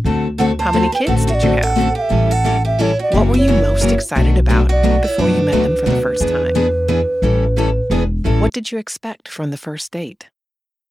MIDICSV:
0, 0, Header, 1, 6, 480
1, 0, Start_track
1, 0, Tempo, 341880
1, 74, Time_signature, 3, 2, 24, 8
1, 11934, End_track
2, 0, Start_track
2, 0, Title_t, "Ocarina"
2, 0, Program_c, 0, 79
2, 549, Note_on_c, 0, 78, 81
2, 633, Note_off_c, 0, 78, 0
2, 833, Note_on_c, 0, 81, 99
2, 1286, Note_off_c, 0, 81, 0
2, 1328, Note_on_c, 0, 79, 91
2, 1412, Note_off_c, 0, 79, 0
2, 1522, Note_on_c, 0, 78, 85
2, 1606, Note_off_c, 0, 78, 0
2, 1819, Note_on_c, 0, 76, 76
2, 1887, Note_on_c, 0, 74, 82
2, 1901, Note_off_c, 0, 76, 0
2, 2298, Note_on_c, 0, 78, 88
2, 2319, Note_off_c, 0, 74, 0
2, 2768, Note_off_c, 0, 78, 0
2, 2777, Note_on_c, 0, 77, 85
2, 2830, Note_on_c, 0, 76, 93
2, 2845, Note_off_c, 0, 77, 0
2, 3266, Note_on_c, 0, 78, 89
2, 3287, Note_off_c, 0, 76, 0
2, 3732, Note_off_c, 0, 78, 0
2, 3741, Note_on_c, 0, 76, 80
2, 3954, Note_on_c, 0, 73, 77
2, 3975, Note_off_c, 0, 76, 0
2, 4226, Note_off_c, 0, 73, 0
2, 4248, Note_on_c, 0, 74, 81
2, 4402, Note_off_c, 0, 74, 0
2, 4444, Note_on_c, 0, 76, 74
2, 4528, Note_off_c, 0, 76, 0
2, 4750, Note_on_c, 0, 73, 71
2, 5622, Note_off_c, 0, 73, 0
2, 6627, Note_on_c, 0, 74, 97
2, 7135, Note_on_c, 0, 73, 92
2, 7156, Note_off_c, 0, 74, 0
2, 7318, Note_on_c, 0, 71, 78
2, 7339, Note_off_c, 0, 73, 0
2, 11135, Note_off_c, 0, 71, 0
2, 11934, End_track
3, 0, Start_track
3, 0, Title_t, "Steel-string acoustic guitar"
3, 0, Program_c, 1, 25
3, 537, Note_on_c, 1, 69, 67
3, 618, Note_off_c, 1, 69, 0
3, 829, Note_on_c, 1, 72, 80
3, 1284, Note_off_c, 1, 72, 0
3, 1295, Note_on_c, 1, 71, 75
3, 1365, Note_off_c, 1, 71, 0
3, 1496, Note_on_c, 1, 69, 79
3, 1578, Note_off_c, 1, 69, 0
3, 1790, Note_on_c, 1, 66, 76
3, 2281, Note_off_c, 1, 66, 0
3, 2281, Note_on_c, 1, 69, 69
3, 2731, Note_off_c, 1, 69, 0
3, 2737, Note_on_c, 1, 67, 69
3, 3242, Note_off_c, 1, 67, 0
3, 3242, Note_on_c, 1, 69, 80
3, 3710, Note_off_c, 1, 69, 0
3, 3716, Note_on_c, 1, 67, 64
3, 3909, Note_off_c, 1, 67, 0
3, 3909, Note_on_c, 1, 64, 65
3, 4197, Note_off_c, 1, 64, 0
3, 4203, Note_on_c, 1, 66, 64
3, 4370, Note_off_c, 1, 66, 0
3, 4375, Note_on_c, 1, 67, 70
3, 4457, Note_off_c, 1, 67, 0
3, 4687, Note_on_c, 1, 64, 66
3, 5590, Note_off_c, 1, 64, 0
3, 6586, Note_on_c, 1, 66, 78
3, 7073, Note_off_c, 1, 66, 0
3, 7073, Note_on_c, 1, 64, 76
3, 7282, Note_off_c, 1, 64, 0
3, 7282, Note_on_c, 1, 62, 66
3, 10157, Note_off_c, 1, 62, 0
3, 11934, End_track
4, 0, Start_track
4, 0, Title_t, "Steel-string acoustic guitar"
4, 0, Program_c, 2, 25
4, 74, Note_on_c, 2, 57, 59
4, 76, Note_on_c, 2, 50, 64
4, 79, Note_on_c, 2, 66, 69
4, 80, Note_on_c, 2, 60, 66
4, 90, Note_on_c, 2, 69, 66
4, 367, Note_off_c, 2, 57, 0
4, 368, Note_off_c, 2, 50, 0
4, 369, Note_off_c, 2, 66, 0
4, 370, Note_off_c, 2, 60, 0
4, 375, Note_off_c, 2, 69, 0
4, 545, Note_on_c, 2, 57, 77
4, 548, Note_on_c, 2, 50, 71
4, 551, Note_on_c, 2, 60, 80
4, 557, Note_on_c, 2, 66, 78
4, 557, Note_on_c, 2, 69, 82
4, 705, Note_off_c, 2, 57, 0
4, 706, Note_off_c, 2, 50, 0
4, 708, Note_off_c, 2, 60, 0
4, 710, Note_off_c, 2, 66, 0
4, 710, Note_off_c, 2, 69, 0
4, 1028, Note_on_c, 2, 50, 87
4, 1038, Note_on_c, 2, 66, 88
4, 1039, Note_on_c, 2, 57, 85
4, 1044, Note_on_c, 2, 60, 81
4, 1049, Note_on_c, 2, 69, 99
4, 1186, Note_off_c, 2, 50, 0
4, 1191, Note_off_c, 2, 57, 0
4, 1191, Note_off_c, 2, 66, 0
4, 1194, Note_off_c, 2, 60, 0
4, 1196, Note_off_c, 2, 69, 0
4, 1519, Note_on_c, 2, 57, 68
4, 1522, Note_on_c, 2, 50, 65
4, 1527, Note_on_c, 2, 60, 66
4, 1529, Note_on_c, 2, 66, 69
4, 1537, Note_on_c, 2, 69, 62
4, 1809, Note_off_c, 2, 57, 0
4, 1810, Note_off_c, 2, 50, 0
4, 1813, Note_off_c, 2, 60, 0
4, 1814, Note_off_c, 2, 66, 0
4, 1818, Note_off_c, 2, 69, 0
4, 2006, Note_on_c, 2, 50, 89
4, 2008, Note_on_c, 2, 60, 79
4, 2010, Note_on_c, 2, 57, 90
4, 2012, Note_on_c, 2, 66, 89
4, 2021, Note_on_c, 2, 69, 85
4, 2155, Note_off_c, 2, 50, 0
4, 2155, Note_off_c, 2, 60, 0
4, 2157, Note_off_c, 2, 57, 0
4, 2157, Note_off_c, 2, 66, 0
4, 2162, Note_off_c, 2, 69, 0
4, 2494, Note_on_c, 2, 50, 80
4, 2494, Note_on_c, 2, 66, 84
4, 2497, Note_on_c, 2, 57, 83
4, 2499, Note_on_c, 2, 60, 88
4, 2505, Note_on_c, 2, 69, 94
4, 2639, Note_off_c, 2, 50, 0
4, 2639, Note_off_c, 2, 66, 0
4, 2640, Note_off_c, 2, 57, 0
4, 2641, Note_off_c, 2, 60, 0
4, 2644, Note_off_c, 2, 69, 0
4, 2967, Note_on_c, 2, 52, 66
4, 2970, Note_on_c, 2, 55, 67
4, 2973, Note_on_c, 2, 61, 67
4, 2975, Note_on_c, 2, 64, 73
4, 2980, Note_on_c, 2, 69, 69
4, 3253, Note_off_c, 2, 52, 0
4, 3254, Note_off_c, 2, 55, 0
4, 3256, Note_off_c, 2, 61, 0
4, 3256, Note_off_c, 2, 64, 0
4, 3259, Note_off_c, 2, 69, 0
4, 3427, Note_on_c, 2, 52, 85
4, 3433, Note_on_c, 2, 55, 77
4, 3433, Note_on_c, 2, 61, 81
4, 3434, Note_on_c, 2, 64, 81
4, 3441, Note_on_c, 2, 69, 91
4, 3585, Note_off_c, 2, 52, 0
4, 3588, Note_off_c, 2, 55, 0
4, 3588, Note_off_c, 2, 61, 0
4, 3588, Note_off_c, 2, 64, 0
4, 3592, Note_off_c, 2, 69, 0
4, 3910, Note_on_c, 2, 52, 87
4, 3912, Note_on_c, 2, 55, 90
4, 3918, Note_on_c, 2, 61, 85
4, 3919, Note_on_c, 2, 64, 94
4, 3920, Note_on_c, 2, 69, 99
4, 4066, Note_off_c, 2, 52, 0
4, 4068, Note_off_c, 2, 55, 0
4, 4070, Note_off_c, 2, 61, 0
4, 4071, Note_off_c, 2, 64, 0
4, 4071, Note_off_c, 2, 69, 0
4, 4395, Note_on_c, 2, 54, 63
4, 4399, Note_on_c, 2, 61, 64
4, 4403, Note_on_c, 2, 64, 65
4, 4410, Note_on_c, 2, 70, 72
4, 4686, Note_off_c, 2, 54, 0
4, 4689, Note_off_c, 2, 61, 0
4, 4690, Note_off_c, 2, 64, 0
4, 4694, Note_off_c, 2, 70, 0
4, 4875, Note_on_c, 2, 54, 82
4, 4879, Note_on_c, 2, 61, 85
4, 4885, Note_on_c, 2, 64, 90
4, 4887, Note_on_c, 2, 70, 87
4, 5028, Note_off_c, 2, 54, 0
4, 5031, Note_off_c, 2, 61, 0
4, 5034, Note_off_c, 2, 64, 0
4, 5034, Note_off_c, 2, 70, 0
4, 5339, Note_on_c, 2, 54, 89
4, 5344, Note_on_c, 2, 61, 77
4, 5352, Note_on_c, 2, 70, 96
4, 5353, Note_on_c, 2, 64, 88
4, 5500, Note_off_c, 2, 54, 0
4, 5503, Note_off_c, 2, 61, 0
4, 5507, Note_off_c, 2, 64, 0
4, 5507, Note_off_c, 2, 70, 0
4, 5840, Note_on_c, 2, 47, 59
4, 5842, Note_on_c, 2, 54, 63
4, 5846, Note_on_c, 2, 57, 64
4, 5849, Note_on_c, 2, 62, 75
4, 5849, Note_on_c, 2, 66, 63
4, 5852, Note_on_c, 2, 71, 73
4, 6129, Note_off_c, 2, 47, 0
4, 6130, Note_off_c, 2, 54, 0
4, 6132, Note_off_c, 2, 57, 0
4, 6133, Note_off_c, 2, 62, 0
4, 6133, Note_off_c, 2, 66, 0
4, 6135, Note_off_c, 2, 71, 0
4, 6304, Note_on_c, 2, 54, 80
4, 6306, Note_on_c, 2, 47, 86
4, 6307, Note_on_c, 2, 62, 86
4, 6311, Note_on_c, 2, 57, 82
4, 6312, Note_on_c, 2, 71, 82
4, 6313, Note_on_c, 2, 66, 81
4, 6463, Note_off_c, 2, 54, 0
4, 6464, Note_off_c, 2, 47, 0
4, 6465, Note_off_c, 2, 62, 0
4, 6467, Note_off_c, 2, 57, 0
4, 6467, Note_off_c, 2, 71, 0
4, 6468, Note_off_c, 2, 66, 0
4, 6781, Note_on_c, 2, 57, 90
4, 6782, Note_on_c, 2, 47, 73
4, 6787, Note_on_c, 2, 54, 88
4, 6789, Note_on_c, 2, 62, 83
4, 6790, Note_on_c, 2, 66, 91
4, 6797, Note_on_c, 2, 71, 92
4, 6942, Note_off_c, 2, 47, 0
4, 6942, Note_off_c, 2, 57, 0
4, 6944, Note_off_c, 2, 54, 0
4, 6946, Note_off_c, 2, 62, 0
4, 6946, Note_off_c, 2, 66, 0
4, 6950, Note_off_c, 2, 71, 0
4, 7275, Note_on_c, 2, 47, 64
4, 7278, Note_on_c, 2, 62, 62
4, 7280, Note_on_c, 2, 57, 61
4, 7281, Note_on_c, 2, 54, 65
4, 7286, Note_on_c, 2, 66, 72
4, 7291, Note_on_c, 2, 71, 69
4, 7566, Note_off_c, 2, 47, 0
4, 7568, Note_off_c, 2, 62, 0
4, 7569, Note_off_c, 2, 54, 0
4, 7569, Note_off_c, 2, 57, 0
4, 7572, Note_off_c, 2, 66, 0
4, 7574, Note_off_c, 2, 71, 0
4, 7756, Note_on_c, 2, 47, 82
4, 7758, Note_on_c, 2, 54, 92
4, 7758, Note_on_c, 2, 57, 90
4, 7766, Note_on_c, 2, 71, 83
4, 7767, Note_on_c, 2, 62, 89
4, 7772, Note_on_c, 2, 66, 89
4, 7909, Note_off_c, 2, 47, 0
4, 7910, Note_off_c, 2, 54, 0
4, 7910, Note_off_c, 2, 57, 0
4, 7914, Note_off_c, 2, 71, 0
4, 7915, Note_off_c, 2, 62, 0
4, 7917, Note_off_c, 2, 66, 0
4, 8225, Note_on_c, 2, 54, 80
4, 8226, Note_on_c, 2, 47, 86
4, 8235, Note_on_c, 2, 57, 78
4, 8241, Note_on_c, 2, 62, 94
4, 8242, Note_on_c, 2, 66, 92
4, 8243, Note_on_c, 2, 71, 89
4, 8384, Note_off_c, 2, 47, 0
4, 8384, Note_off_c, 2, 54, 0
4, 8388, Note_off_c, 2, 57, 0
4, 8392, Note_off_c, 2, 62, 0
4, 8392, Note_off_c, 2, 66, 0
4, 8392, Note_off_c, 2, 71, 0
4, 8712, Note_on_c, 2, 59, 66
4, 8714, Note_on_c, 2, 52, 61
4, 8716, Note_on_c, 2, 62, 73
4, 8720, Note_on_c, 2, 68, 75
4, 8725, Note_on_c, 2, 71, 78
4, 9005, Note_off_c, 2, 59, 0
4, 9006, Note_off_c, 2, 52, 0
4, 9007, Note_off_c, 2, 62, 0
4, 9009, Note_off_c, 2, 68, 0
4, 9011, Note_off_c, 2, 71, 0
4, 9204, Note_on_c, 2, 52, 76
4, 9205, Note_on_c, 2, 59, 87
4, 9214, Note_on_c, 2, 62, 95
4, 9215, Note_on_c, 2, 68, 85
4, 9215, Note_on_c, 2, 71, 90
4, 9353, Note_off_c, 2, 52, 0
4, 9354, Note_off_c, 2, 59, 0
4, 9358, Note_off_c, 2, 62, 0
4, 9359, Note_off_c, 2, 68, 0
4, 9359, Note_off_c, 2, 71, 0
4, 9663, Note_on_c, 2, 52, 83
4, 9665, Note_on_c, 2, 59, 84
4, 9665, Note_on_c, 2, 71, 96
4, 9668, Note_on_c, 2, 62, 95
4, 9668, Note_on_c, 2, 68, 93
4, 9823, Note_off_c, 2, 52, 0
4, 9824, Note_off_c, 2, 59, 0
4, 9824, Note_off_c, 2, 71, 0
4, 9825, Note_off_c, 2, 62, 0
4, 9825, Note_off_c, 2, 68, 0
4, 10140, Note_on_c, 2, 52, 63
4, 10145, Note_on_c, 2, 64, 69
4, 10146, Note_on_c, 2, 55, 62
4, 10150, Note_on_c, 2, 61, 63
4, 10152, Note_on_c, 2, 69, 69
4, 10439, Note_off_c, 2, 52, 0
4, 10441, Note_off_c, 2, 64, 0
4, 10442, Note_off_c, 2, 55, 0
4, 10444, Note_off_c, 2, 61, 0
4, 10445, Note_off_c, 2, 69, 0
4, 10619, Note_on_c, 2, 52, 81
4, 10625, Note_on_c, 2, 55, 79
4, 10626, Note_on_c, 2, 69, 92
4, 10629, Note_on_c, 2, 64, 78
4, 10633, Note_on_c, 2, 61, 80
4, 10781, Note_off_c, 2, 52, 0
4, 10784, Note_off_c, 2, 55, 0
4, 10784, Note_off_c, 2, 69, 0
4, 10786, Note_off_c, 2, 64, 0
4, 10788, Note_off_c, 2, 61, 0
4, 11102, Note_on_c, 2, 59, 79
4, 11103, Note_on_c, 2, 52, 88
4, 11105, Note_on_c, 2, 71, 88
4, 11106, Note_on_c, 2, 62, 84
4, 11109, Note_on_c, 2, 68, 87
4, 11262, Note_off_c, 2, 52, 0
4, 11262, Note_off_c, 2, 59, 0
4, 11264, Note_off_c, 2, 62, 0
4, 11264, Note_off_c, 2, 71, 0
4, 11266, Note_off_c, 2, 68, 0
4, 11570, Note_on_c, 2, 52, 63
4, 11577, Note_on_c, 2, 64, 67
4, 11580, Note_on_c, 2, 61, 71
4, 11583, Note_on_c, 2, 55, 62
4, 11586, Note_on_c, 2, 69, 74
4, 11874, Note_off_c, 2, 52, 0
4, 11877, Note_off_c, 2, 64, 0
4, 11879, Note_off_c, 2, 61, 0
4, 11880, Note_off_c, 2, 55, 0
4, 11882, Note_off_c, 2, 69, 0
4, 11934, End_track
5, 0, Start_track
5, 0, Title_t, "Steel-string acoustic guitar"
5, 0, Program_c, 3, 25
5, 4412, Note_on_c, 3, 49, 64
5, 4412, Note_on_c, 3, 52, 64
5, 4412, Note_on_c, 3, 58, 66
5, 4422, Note_on_c, 3, 66, 67
5, 4695, Note_off_c, 3, 49, 0
5, 4695, Note_off_c, 3, 52, 0
5, 4695, Note_off_c, 3, 58, 0
5, 4700, Note_off_c, 3, 66, 0
5, 4882, Note_on_c, 3, 52, 87
5, 4884, Note_on_c, 3, 49, 80
5, 4895, Note_on_c, 3, 58, 89
5, 4896, Note_on_c, 3, 66, 86
5, 5032, Note_off_c, 3, 52, 0
5, 5033, Note_off_c, 3, 49, 0
5, 5039, Note_off_c, 3, 58, 0
5, 5039, Note_off_c, 3, 66, 0
5, 5354, Note_on_c, 3, 49, 74
5, 5366, Note_on_c, 3, 52, 79
5, 5368, Note_on_c, 3, 58, 74
5, 5379, Note_on_c, 3, 66, 85
5, 5508, Note_off_c, 3, 49, 0
5, 5514, Note_off_c, 3, 52, 0
5, 5515, Note_off_c, 3, 58, 0
5, 5521, Note_off_c, 3, 66, 0
5, 11934, End_track
6, 0, Start_track
6, 0, Title_t, "Upright bass"
6, 0, Program_c, 4, 32
6, 62, Note_on_c, 4, 38, 85
6, 1218, Note_off_c, 4, 38, 0
6, 1515, Note_on_c, 4, 33, 86
6, 2666, Note_off_c, 4, 33, 0
6, 2956, Note_on_c, 4, 33, 84
6, 4106, Note_off_c, 4, 33, 0
6, 4401, Note_on_c, 4, 30, 90
6, 5550, Note_off_c, 4, 30, 0
6, 5841, Note_on_c, 4, 35, 93
6, 6989, Note_off_c, 4, 35, 0
6, 7276, Note_on_c, 4, 42, 82
6, 7658, Note_off_c, 4, 42, 0
6, 7753, Note_on_c, 4, 37, 68
6, 8161, Note_off_c, 4, 37, 0
6, 8227, Note_on_c, 4, 38, 74
6, 8637, Note_off_c, 4, 38, 0
6, 8708, Note_on_c, 4, 40, 89
6, 9862, Note_off_c, 4, 40, 0
6, 10137, Note_on_c, 4, 33, 90
6, 10911, Note_off_c, 4, 33, 0
6, 11089, Note_on_c, 4, 28, 81
6, 11483, Note_off_c, 4, 28, 0
6, 11584, Note_on_c, 4, 33, 90
6, 11934, Note_off_c, 4, 33, 0
6, 11934, End_track
0, 0, End_of_file